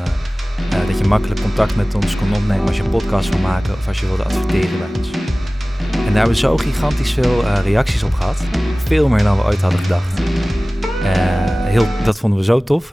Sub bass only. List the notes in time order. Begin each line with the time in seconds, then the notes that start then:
0.06 E1
1.69 F#1
2.02 E1
3.33 A1
5.28 F#1
6.91 A1
7.24 F#1
8.54 B1
9.52 F#2
10.17 A1
10.50 E1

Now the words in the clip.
Uh, uh, dat je makkelijk contact met ons kon opnemen als je een podcast wil maken of als je wilde adverteren bij ons. En daar hebben we zo gigantisch veel uh, reacties op gehad. Veel meer dan we ooit hadden gedacht. Heel, dat vonden we zo tof.